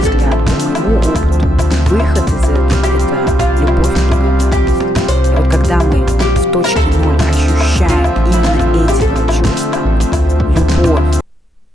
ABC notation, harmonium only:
X:1
M:4/4
L:1/16
Q:"Swing 16ths" 1/4=107
K:Dm
V:1 name="Harmonium"
[F,Ce]3 [F,Ce]8- [F,Ce]2 [F,Ce]3 | [G,CF]3 [G,CF]12- [G,CF] | [G,CF]3 [G,CF]8- [G,CF]2 z3 | [F,CE]3 [F,Ce]12- [F,Ce] |
[F,Ce]3 [F,Ce]8- [F,Ce]2 [F,Ce]3 |]